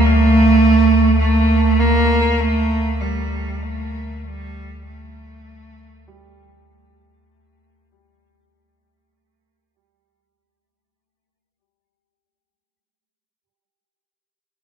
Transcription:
Already playing: D2 A3
1.19 A3
1.79 A#3
2.40 A3
3.01 G3
3.62 A3
4.24 G3
4.84 A3
6.08 G3

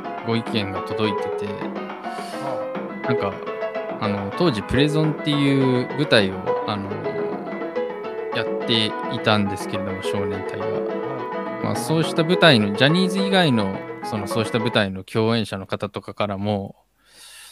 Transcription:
0.03 C#2 G#3 C#4 F4 G#4 B4, high bongo
0.18 F3 F4 F5, high bongo, high conga, high timbale
0.32 G#3 G#4 B4, high bongo, high conga
0.46 F#2, high bongo, low bongo, high conga, high timbale, low timbale
0.60 F#3 F#4 F#5
0.75 F#3 F#4 A4 C#5 F#5, high bongo, high conga, high timbale
0.89 A3 F#4 A4 C#5, high conga
1.03 G#4 B4, high bongo, high conga, high timbale, low timbale
1.17 F#2 F#3 F#4 G#4 B4 F#5, high conga, high timbale
1.32 high bongo, high conga
1.46 A3 A4 C#5, high conga, high timbale
1.60 G#2 C#4 E4, high bongo, low bongo, high conga, low timbale
1.75 C4 D#4 F#4 C5 D#5, high conga, high timbale
1.89 high bongo, high conga, high timbale
2.04 F#3 C#4 F4 F#4 F#5, high bongo, high conga, high timbale
2.18 high bongo, high conga, high timbale, low timbale
2.31 D#2 C4 D#4 C5 D#5, high bongo
2.46 F#3 F#4 F#5, high bongo, high conga, high timbale
2.60 C4 C5 D#5, high bongo, high conga
2.74 C#2, high bongo, low bongo, high conga, high timbale, low timbale
2.89 E3 E4 E5, high conga
3.03 E3 E4 G#4 E5, high bongo, high conga, high timbale
3.18 G#3 G#4 B4, high conga
3.32 high bongo, high conga, high timbale, low timbale
3.46 G#1 E3 E4 A4 C#5 E5, high conga, high timbale
3.61 C#5 E5, high bongo, high conga
3.75 G#3 G#4 B4 C#5 E5, high conga, high timbale
3.89 B1, high bongo, low bongo, high conga, low timbale
4.03 F#3 F#4 A4 B4 D5, high conga, high timbale
4.17 high bongo, high conga, high timbale
4.32 D3 D4 A4 C#5 D5, high bongo, high conga, high timbale
4.46 high bongo, high conga, high timbale, low timbale
4.60 E2 G#3 G#4 B4, high bongo
4.75 E3 E4 G#4 B4 E5, high bongo, high conga, high timbale
4.89 G#3 G#4 B4, high bongo, high conga
5.03 A1, high bongo, low bongo, high conga, high timbale, low timbale
5.18 E3 E4 E5, high conga
5.32 E3 E4 A4 C#5 E5, high bongo, high timbale
5.46 A3 F#4 A4 C#5, high conga
5.61 F#4 B4, high bongo, high conga, high timbale, low timbale
5.75 F#1 E3 E4 E5, high conga, high timbale
5.89 F#4 A#4, high bongo, high conga
6.04 A#3 A#4 C#5, high conga, high timbale
6.18 B1, high bongo, low bongo, high conga, low timbale
6.32 F#3 F#4 A4, high conga, high timbale
6.46 F#4 B4, high bongo, high conga, high timbale
6.56 high timbale
6.61 D3 D4 D5, high bongo, high conga
6.65 high timbale
6.75 high bongo, high conga, high timbale
6.85 low timbale
6.89 E2 G#3 F#4 G#4 A4 B4, high bongo
7.04 E3 E4 G#4 E5, high bongo, high conga
7.18 G#3 G#4 B4, high bongo, high conga
7.23 low timbale
7.32 A1, low bongo, high conga, low timbale
7.46 E3 E4 E5, low bongo
7.52 low timbale
7.61 E3 E4 E5, cowbell, high conga, low agogo
7.75 A3 G#4 A4 B4 A5, high conga
7.89 cowbell, high conga, low timbale, low agogo
8.03 A2 E4 F#4 A4 E5 E6, cowbell, high conga
8.18 cowbell, high conga, low agogo
8.32 C#4 F#4 A4 C#5 C#6, high conga, low agogo
8.46 E2, cowbell, high conga, low timbale
8.60 B3 E4 E5 E6, cowbell, high conga, low agogo
8.74 cowbell, low agogo
8.89 B3 D4 F#4 B4 B5, high conga
9.03 B3 E4, cowbell, high conga, low timbale, low agogo
9.17 B1 E3 E4 E5, cowbell, low agogo
9.32 cowbell, high conga
9.46 G#3 G#4 G#5, high conga
9.60 A1, cowbell, high conga, low timbale, low agogo
9.74 C#4 C#5 C#6, cowbell, high conga, low agogo
9.88 E3 E4 E5, cowbell, high conga, low agogo
10.03 A3 G#4 A4 B4 A5, high conga
10.17 cowbell, high conga, low timbale, low agogo
10.31 E2 E4 F#4 A4 E5 E6, cowbell, high conga
10.46 cowbell, high conga, low agogo
10.60 C#4 F#4 A4 C#5 C#6, high conga, low agogo
10.74 E2, cowbell, high conga, low timbale
10.88 B3 E4 E5 E6, cowbell, high conga, low agogo
11.03 cowbell, low agogo
11.17 B3 D4 F#4 B4 B5, high conga
11.32 B3 E4, cowbell, high conga, low timbale, low agogo
11.45 B1 E3 E4 E5, cowbell, high conga, low agogo
11.61 cowbell, low conga
11.74 B1 G#3 G#4 G#5, low conga, high timbale
11.88 A1, cowbell, low conga, low agogo
12.03 C#4 C#5 C#6, cowbell, low conga, low timbale, low agogo
12.17 E3 E4 E5, cowbell, high conga, low agogo
12.31 A3 G#4 A4 B4 A5, high conga
12.46 cowbell, high conga, low timbale, low agogo
12.59 E2 E4 F#4 A4 E5 E6, cowbell, high conga
12.74 A4 C#5, cowbell, high conga, low agogo
12.88 C#4 A4 C#5 C#6, high conga, low agogo
13.02 E2, cowbell, high conga, low timbale
13.17 E4 B4 D5 E5 E6, cowbell, high conga, low agogo
13.31 cowbell, high conga, low agogo
13.45 B3 B4 B5, high conga
13.60 cowbell, high conga, low timbale, low agogo
13.73 B1 E3 E4 E5, cowbell, low agogo
13.88 cowbell, high conga
14.02 B1 G#3 G#4 G#5, high conga
14.16 A1, cowbell, high conga, low timbale, low agogo
14.30 C#4 C#5 C#6, cowbell, high conga, low agogo
14.45 E3 E4 E5, cowbell, low agogo
14.59 A3 G#4 A4 B4 A5, high conga

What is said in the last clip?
ご意見が届いてて、はなんか、あの、当時プレゾンっていう舞台を、あの、やっていたんですけれども、少年隊が。あはいまあ、いそうした舞台の、ジャニーズ以外の、その、そうした舞台の共演者の方とかからも、